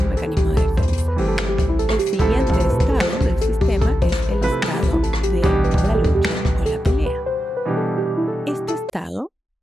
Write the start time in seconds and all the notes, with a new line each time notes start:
Already playing: A1 E3 G3 A3 C4 G4 C5
0.17 A4, closed hi-hat
0.37 A1 G4, kick, closed hi-hat
0.57 A1 A4, kick, closed hi-hat
0.77 E2 C5, kick, closed hi-hat
0.82 closed hi-hat
0.88 closed hi-hat
0.93 closed hi-hat
0.97 closed hi-hat
1.08 B4
1.16 G1 E3 G3 A3 C4 G4, open hi-hat
1.28 A4
1.38 finger snap, snare, hi-hat pedal
1.49 G4
1.58 A1, kick, closed hi-hat
1.69 E4
1.79 A4, closed hi-hat
1.89 cross-stick
1.99 G4, closed hi-hat
2.06 closed hi-hat
2.13 closed hi-hat
2.19 A1 C3 F3 A3 E4 A4, kick, closed hi-hat
2.39 C5, closed hi-hat
2.46 A1 C3 F3 A3, kick, closed hi-hat
2.51 E4 A4, closed hi-hat
2.60 closed hi-hat
2.70 C3 B4
2.80 A1, kick, closed hi-hat
2.90 A4
3.00 C5, finger snap, snare
3.11 cross-stick
3.21 A1, kick, closed hi-hat
3.41 A4, closed hi-hat
3.61 A1 G4, kick, open hi-hat
3.81 A1 A4, kick, closed hi-hat
4.02 A1 C5, kick, closed hi-hat
4.09 snare, closed hi-hat
4.15 closed hi-hat
4.22 closed hi-hat
4.31 B4
4.41 C3 F3 A3 E4 B4, closed hi-hat
4.52 A4
4.62 finger snap, snare
4.73 G4
4.83 A1, kick, closed hi-hat
4.93 E4
5.03 A4, closed hi-hat
5.13 cross-stick
5.23 G4, closed hi-hat
5.42 A1 B2 E3 G3 D4 G4, kick, closed hi-hat
5.64 B4, closed hi-hat
5.71 A1 B2 E3 G3 D4, kick, closed hi-hat
5.75 G4, closed hi-hat
5.84 closed hi-hat
5.95 A4
6.04 E2, kick, closed hi-hat
6.15 G4
6.25 B4, finger snap, snare
6.35 cross-stick
6.45 A1, kick, cross-stick, closed hi-hat
6.65 A4, closed hi-hat
6.85 A1 G4, kick, closed hi-hat
7.06 B4
7.26 C5
7.57 B4
7.65 B2 E3 G3 D4 G4
7.77 A4
7.97 G4
8.17 E4
8.28 A4
8.48 G4
8.68 A4, closed hi-hat